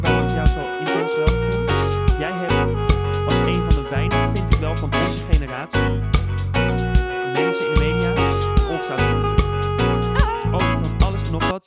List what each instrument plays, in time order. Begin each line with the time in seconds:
0.05 fingered electric bass A#1, grand piano B3 C#4 F#4 A#4, clean electric guitar C#4 F#4 B4, alto saxophone F#4, closed hi-hat
0.29 grand piano F#4 A#4, closed hi-hat
0.46 kick, closed hi-hat
0.86 clean electric guitar C#4 F#4 A#4, grand piano C#4 F4 F#4 A#4, alto saxophone A#4, closed hi-hat
1.11 grand piano F#4 A#4, closed hi-hat
1.27 fingered electric bass A#1, kick, cross-stick, closed hi-hat
1.52 closed hi-hat
1.68 fingered electric bass F#1, clean electric guitar C#4 F#4 A#4, grand piano C#4 F4 F#4 A#4, alto saxophone G#4, open hi-hat
1.92 closed hi-hat
2.08 alto saxophone F#4, kick, closed hi-hat
2.49 fingered electric bass G#1, grand piano B3 C#4 F#4 A#4, clean electric guitar C#4 F#4 B4, alto saxophone G#4, closed hi-hat
2.66 alto saxophone A#4
2.75 alto saxophone G#4
2.89 fingered electric bass F#1, kick, cross-stick, closed hi-hat
3.14 closed hi-hat
3.30 fingered electric bass A#1, grand piano B3 C#4 F#4 A#4, clean electric guitar C#4 F#4 B4, closed hi-hat
3.53 grand piano F#4 A#4, closed hi-hat
3.71 kick, closed hi-hat
3.96 fingered electric bass A1
4.11 fingered electric bass A1, grand piano B3 C#4 E4 G#4, clean electric guitar E4 G#4 C#5, closed hi-hat
4.36 grand piano E4 G#4, closed hi-hat
4.51 fingered electric bass G#1, kick, cross-stick, closed hi-hat
4.76 closed hi-hat
4.92 grand piano B3 C#4 E4 G#4, clean electric guitar E4 G#4 C#5, open hi-hat
5.17 closed hi-hat
5.33 kick, closed hi-hat
5.73 fingered electric bass G#1, grand piano B3 C#4 F#4 A#4, clean electric guitar C#4 F#4 B4, closed hi-hat
6.14 fingered electric bass F#1, kick, cross-stick, closed hi-hat
6.38 closed hi-hat
6.54 fingered electric bass A#1, grand piano B3 C#4 F#4 A#4, clean electric guitar C#4 F#4 B4, alto saxophone F#4, closed hi-hat
6.78 grand piano F#4 A#4, closed hi-hat
6.95 kick, closed hi-hat
7.35 clean electric guitar C#4 F#4 A#4, grand piano C#4 F4 F#4 A#4, alto saxophone A#4, closed hi-hat
7.60 grand piano F#4 A#4, closed hi-hat
7.76 fingered electric bass A#1, kick, cross-stick, closed hi-hat
8.01 closed hi-hat
8.16 fingered electric bass F#1, clean electric guitar C#4 F#4 A#4, grand piano C#4 F4 F#4 A#4, alto saxophone G#4, open hi-hat
8.41 closed hi-hat
8.57 alto saxophone F#4, kick, closed hi-hat
8.97 fingered electric bass G#1, grand piano B3 C#4 F#4 A#4, clean electric guitar C#4 F#4 B4, alto saxophone G#4, closed hi-hat
9.24 alto saxophone G#4
9.38 fingered electric bass F#1, kick, cross-stick, closed hi-hat
9.62 closed hi-hat
9.78 fingered electric bass A#1, grand piano B3 C#4 F#4 A#4, clean electric guitar C#4 F#4 B4, closed hi-hat
10.02 grand piano F#4 A#4, closed hi-hat
10.19 kick, closed hi-hat
10.45 fingered electric bass A1
10.59 fingered electric bass A1, grand piano B3 C#4 E4 G#4, clean electric guitar E4 G#4 C#5, closed hi-hat
10.84 grand piano E4 G#4, closed hi-hat
11.00 fingered electric bass G#1, kick, cross-stick, closed hi-hat
11.25 closed hi-hat
11.40 grand piano B3 C#4 E4 G#4, clean electric guitar E4 G#4 C#5, open hi-hat